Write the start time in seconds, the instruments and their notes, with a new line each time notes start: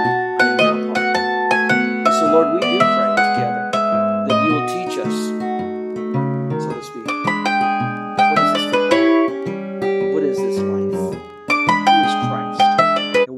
Already playing: mandolin A5
0.04 steel-string acoustic guitar B2 F#4
0.39 steel-string acoustic guitar B3, mandolin F#5
0.59 steel-string acoustic guitar D#3 A3, mandolin D#5
0.95 steel-string acoustic guitar F#4, mandolin F#5
1.14 steel-string acoustic guitar F#2, mandolin A5
1.51 steel-string acoustic guitar A3, mandolin G#5
1.69 steel-string acoustic guitar D#3 B3, mandolin F#5
2.05 steel-string acoustic guitar F#4, mandolin E5
2.25 steel-string acoustic guitar E2 G#4
2.62 steel-string acoustic guitar B3, mandolin D5
2.80 steel-string acoustic guitar E3 G#3, mandolin E5
3.17 steel-string acoustic guitar G#4, mandolin F#5
3.36 steel-string acoustic guitar B2
3.73 steel-string acoustic guitar G#3, mandolin E5
3.92 steel-string acoustic guitar G#2
4.29 steel-string acoustic guitar A2, mandolin D#5
4.49 steel-string acoustic guitar B2 F#4
4.86 steel-string acoustic guitar D#4
5.04 steel-string acoustic guitar D#3 A3
5.40 steel-string acoustic guitar F#4
5.59 steel-string acoustic guitar F#2
5.96 steel-string acoustic guitar A3
6.14 steel-string acoustic guitar C#3
6.50 steel-string acoustic guitar D#3
6.70 steel-string acoustic guitar E2 G#4
7.05 steel-string acoustic guitar D4, mandolin D6
7.24 steel-string acoustic guitar E3 G#3, mandolin B5
7.45 mandolin G5
7.61 steel-string acoustic guitar G#4
7.80 steel-string acoustic guitar B2
8.17 steel-string acoustic guitar G#3, mandolin G5
8.36 steel-string acoustic guitar E3 D4, mandolin E5
8.55 mandolin D5
8.72 steel-string acoustic guitar G#4, mandolin B4
8.91 steel-string acoustic guitar A2 G4, mandolin E4 C#5
9.28 steel-string acoustic guitar C#4
9.46 steel-string acoustic guitar E3 G3
9.82 steel-string acoustic guitar G4
10.00 steel-string acoustic guitar E2
10.37 steel-string acoustic guitar G3
10.56 steel-string acoustic guitar G2
10.93 steel-string acoustic guitar F#2
11.12 steel-string acoustic guitar E2 G#4
11.48 steel-string acoustic guitar D4, mandolin D6
11.67 steel-string acoustic guitar E3 G#3, mandolin B5
11.87 mandolin G5
12.03 steel-string acoustic guitar G#4
12.22 steel-string acoustic guitar B2
12.58 steel-string acoustic guitar G#3, mandolin G5
12.78 steel-string acoustic guitar E3 D4, mandolin E5
12.96 mandolin D5
13.14 steel-string acoustic guitar G#4, mandolin B4